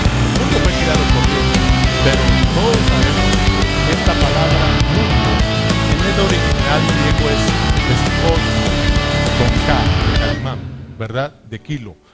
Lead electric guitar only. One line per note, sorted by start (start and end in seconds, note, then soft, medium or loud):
0.51 0.65 D4 medium
0.51 0.67 D5 medium
0.66 0.79 E4 medium
0.66 0.80 E5 loud
0.80 1.07 G4 medium
0.80 1.11 G5 loud
1.10 1.24 A4 medium
1.10 1.25 A5 loud
1.24 1.52 G4 medium
1.24 1.52 G5 medium
1.55 1.82 F#4 medium
1.55 1.85 F#5 loud
1.86 2.41 E4 medium
1.86 2.40 E5 medium
2.88 3.01 C4 medium
2.88 3.01 C5 medium
3.01 3.07 D4 medium
3.01 3.06 D5 loud
3.18 3.46 F#4 medium
3.18 3.45 F#5 loud
3.47 3.61 F#4 medium
3.47 3.61 F#5 loud
3.62 4.03 E4 medium
3.62 4.03 E5 loud
4.05 5.06 D4 medium
4.05 5.05 D5 medium
5.11 5.38 F#4 medium
5.11 5.40 F#5 loud
5.40 5.68 E4 medium
5.40 5.71 E5 medium
5.69 5.97 C#4 medium
5.69 6.00 C#5 medium
6.00 6.27 C#4 medium
6.00 6.28 C#5 medium
6.30 6.57 D4 medium
6.30 6.60 D5 medium
6.60 6.87 C#4 medium
6.60 6.87 C#5 medium
6.89 7.16 C#4 medium
6.89 7.20 C#5 medium
7.18 7.46 E4 medium
7.18 7.46 E5 loud
7.49 7.76 G4 medium
7.49 7.79 G5 medium
7.78 8.06 F#4 medium
7.78 8.09 F#5 loud
8.08 8.35 D4 medium
8.08 8.36 D5 medium
8.38 8.79 D4 medium
8.38 8.83 D5 medium
8.83 9.83 D4 medium
8.83 9.83 D5 medium
10.15 10.29 D5 medium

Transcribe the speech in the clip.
el mundo fue creado por Dios, pero todos sabemos que esta palabra mundos en el original griego es, es cosmos, con K de Calimán, ¿verdad? De kilo.